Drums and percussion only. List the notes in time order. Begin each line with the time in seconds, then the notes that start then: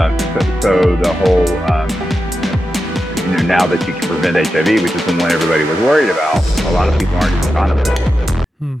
0.19 snare, closed hi-hat
0.40 kick, snare
0.62 closed hi-hat
0.83 kick
1.04 snare, closed hi-hat
1.26 kick, snare
1.47 closed hi-hat
1.68 kick
1.89 snare, closed hi-hat
2.11 kick, snare
2.32 closed hi-hat
2.43 snare
2.53 kick
2.74 snare, closed hi-hat
2.96 kick, snare
3.17 snare, closed hi-hat
3.38 kick, snare
3.60 snare, closed hi-hat
3.81 kick, snare
4.02 snare, closed hi-hat
4.23 kick, snare
4.45 snare, closed hi-hat
4.66 kick, snare
4.77 snare
4.87 snare, closed hi-hat
4.98 snare
5.08 kick, snare
5.20 snare
5.30 snare, closed hi-hat
5.41 snare, closed hi-hat
6.36 kick, crash
6.57 snare, closed hi-hat
7.00 finger snap, closed hi-hat
7.21 snare
7.43 closed hi-hat
7.85 closed hi-hat
7.96 finger snap
8.06 kick
8.28 closed hi-hat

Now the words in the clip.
uh, so, so the whole, um, uh, you know, now that you can prevent HIV, which is the one everybody was worried about, a lot of people aren't using condoms anymore. Hmm.